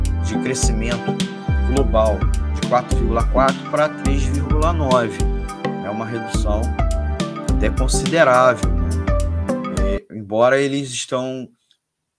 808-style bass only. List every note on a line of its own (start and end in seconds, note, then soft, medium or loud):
0.00 0.27 E2 medium
0.63 0.86 G1 loud
1.48 1.72 C2 loud
1.77 2.14 D2 loud
2.22 2.56 D2 medium
2.91 3.15 C2 loud
4.06 4.42 E2 loud
4.50 4.84 E2 medium
5.20 5.43 G1 loud
6.34 6.71 D2 loud
6.79 7.13 D2 medium
7.49 7.72 C2 loud
8.63 9.00 E2 loud
9.08 9.42 E2 medium
9.77 9.98 G1 loud